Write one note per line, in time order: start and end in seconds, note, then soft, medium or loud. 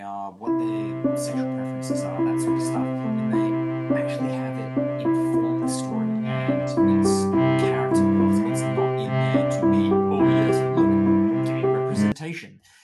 0.46 6.16 C3 soft
0.46 0.95 E4 soft
1.04 1.28 D4 medium
1.33 1.81 C4 soft
1.90 2.14 D4 soft
2.18 2.43 E4 medium
2.47 2.71 E4 medium
2.75 3.00 C4 soft
3.04 3.28 A3 soft
3.33 3.81 E4 medium
3.90 4.14 D4 medium
4.19 4.67 C4 soft
4.76 5.01 D4 soft
5.05 5.29 E4 medium
5.34 5.58 E4 medium
5.62 5.86 C4 medium
5.91 6.15 A3 soft
6.19 6.62 C3 medium
6.48 6.72 D4 soft
6.77 7.20 G2 medium
6.77 7.01 E4 medium
7.05 7.29 G4 medium
7.33 7.77 C3 medium
7.33 7.58 E4 medium
7.62 7.86 G4 medium
7.91 8.50 G2 medium
7.91 8.15 E4 medium
8.20 8.68 E4 medium
8.48 8.92 C3 medium
8.77 9.01 G4 medium
9.05 9.49 C3 medium
9.34 9.58 D4 medium
9.62 10.06 G2 medium
9.62 9.87 E4 medium
9.91 10.15 G4 medium
10.19 10.63 C3 medium
10.19 10.44 E4 medium
10.48 10.73 G4 medium
10.77 11.35 G2 medium
10.77 11.01 E4 medium
11.06 11.54 E4 medium
11.34 11.77 C3 medium
11.63 11.87 G4 medium
11.91 12.12 G#2 medium